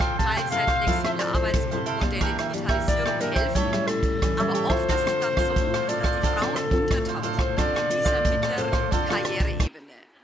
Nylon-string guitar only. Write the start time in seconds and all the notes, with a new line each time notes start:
Already playing: F3 C4 A4
0.19 C3
0.51 C4 E4 A4
0.86 F3 C4 E4 A4
1.04 C4 E4 A4
1.54 C3 C4 E4 A4
1.72 C4 E4 A4
2.02 A#3 D4 G4
2.21 E3
2.53 A#3 D4 G4
2.88 E3
3.20 A#3 D4 G4
3.55 A2 G3 C#4 E4
3.73 G3 C#4 E4
4.22 E3 G3 C#4 E4
4.39 G3 C#4 E4
4.69 C4 F4 A4
4.89 D3
5.06 C4 F4 A4
5.37 C4 F4 A4
5.56 A2
5.88 C4 F4 A4
6.22 D3
6.41 C4 F4 A4
6.71 C4 F4 A4
6.91 A2
7.22 C4 F4 A4
7.57 D3 C4 F4 A4
7.90 C4 F4 A4
8.25 A2
8.57 C4 F4 A4
8.92 D3 C4 F4 A4
9.10 C4 F4 A4
9.60 A2